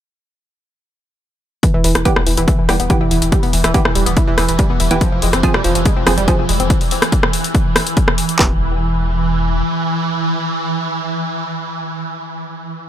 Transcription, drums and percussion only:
1.63 kick loud
1.63 closed hi-hat medium
1.84 open hi-hat loud
1.95 cross-stick medium
1.95 closed hi-hat medium
2.05 kick loud
2.05 closed hi-hat medium
2.16 cross-stick medium
2.27 open hi-hat loud
2.37 closed hi-hat medium
2.48 kick loud
2.48 closed hi-hat medium
2.69 cross-stick medium
2.69 open hi-hat loud
2.80 closed hi-hat medium
2.90 kick loud
2.90 closed hi-hat medium
3.11 open hi-hat loud
3.22 closed hi-hat medium
3.32 kick loud
3.32 closed hi-hat medium
3.43 open hi-hat medium
3.53 open hi-hat loud
3.64 cross-stick medium
3.64 closed hi-hat medium
3.74 kick loud
3.74 closed hi-hat medium
3.85 cross-stick medium
3.95 open hi-hat loud
4.06 closed hi-hat medium
4.17 kick loud
4.17 closed hi-hat medium
4.38 cross-stick medium
4.38 open hi-hat loud
4.49 closed hi-hat medium
4.59 kick loud
4.59 closed hi-hat medium
4.80 open hi-hat loud
4.91 closed hi-hat medium
5.01 kick loud
5.01 closed hi-hat medium
5.22 open hi-hat loud
5.33 cross-stick medium
5.33 closed hi-hat medium
5.43 kick loud
5.43 closed hi-hat medium
5.54 cross-stick medium
5.64 open hi-hat loud
5.75 closed hi-hat medium
5.85 kick loud
5.85 closed hi-hat medium
6.07 cross-stick medium
6.07 open hi-hat loud
6.18 closed hi-hat medium
6.28 kick loud
6.28 closed hi-hat medium
6.49 open hi-hat loud
6.60 closed hi-hat medium
6.70 kick loud
6.70 closed hi-hat medium
6.81 open hi-hat medium
6.91 open hi-hat loud
7.02 cross-stick medium
7.02 closed hi-hat medium
7.12 kick loud
7.12 closed hi-hat medium
7.23 cross-stick medium
7.33 open hi-hat loud
7.44 closed hi-hat medium
7.55 kick loud
7.55 closed hi-hat medium
7.76 cross-stick medium
7.76 open hi-hat loud
7.87 closed hi-hat medium
7.97 kick loud
7.97 closed hi-hat medium
8.08 cross-stick medium
8.18 open hi-hat loud
8.29 closed hi-hat medium
8.39 kick loud
8.39 clap medium

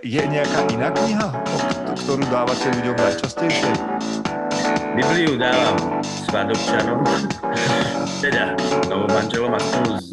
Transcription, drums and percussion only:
0.19 kick loud
0.19 closed hi-hat medium
0.44 open hi-hat loud
0.57 closed hi-hat medium
0.69 kick loud
0.69 closed hi-hat medium
0.96 open hi-hat loud
1.08 closed hi-hat medium
1.20 kick loud
1.20 closed hi-hat medium
1.46 open hi-hat loud
1.59 closed hi-hat medium
1.71 kick loud
1.71 closed hi-hat medium
1.96 open hi-hat medium
2.11 closed hi-hat medium
2.22 kick loud
2.22 closed hi-hat medium
2.47 kick medium
2.47 open hi-hat loud
2.61 closed hi-hat medium
2.73 kick loud
2.73 closed hi-hat medium
2.98 open hi-hat medium
3.11 closed hi-hat medium
3.24 kick loud
3.24 closed hi-hat medium
3.50 open hi-hat loud
3.63 closed hi-hat medium
3.74 kick loud
3.74 closed hi-hat medium
4.00 open hi-hat medium
4.13 closed hi-hat medium
4.25 kick loud
4.25 closed hi-hat medium
4.51 open hi-hat loud
4.65 closed hi-hat medium
4.76 kick loud
4.76 closed hi-hat medium
5.02 open hi-hat loud
5.15 closed hi-hat medium
5.27 kick loud
5.27 closed hi-hat medium
5.52 open hi-hat loud
5.66 closed hi-hat medium
5.78 kick loud
5.78 closed hi-hat medium
6.03 open hi-hat medium
6.17 closed hi-hat medium
6.29 kick loud
6.29 closed hi-hat medium
6.54 kick medium
6.54 open hi-hat loud
6.67 closed hi-hat medium
6.80 kick loud
6.80 closed hi-hat medium
7.05 open hi-hat loud
7.18 closed hi-hat medium
7.30 kick loud
7.30 closed hi-hat medium
7.56 open hi-hat loud
7.69 closed hi-hat medium
7.81 kick loud
7.81 open hi-hat medium
8.06 open hi-hat medium
8.20 closed hi-hat medium
8.32 kick loud
8.32 closed hi-hat medium
8.58 open hi-hat loud
8.71 closed hi-hat medium
8.83 kick loud
8.83 closed hi-hat medium
9.09 open hi-hat medium
9.22 closed hi-hat medium
9.34 kick loud
9.34 closed hi-hat medium
9.59 open hi-hat medium
9.73 closed hi-hat medium
9.85 kick loud
9.85 closed hi-hat medium

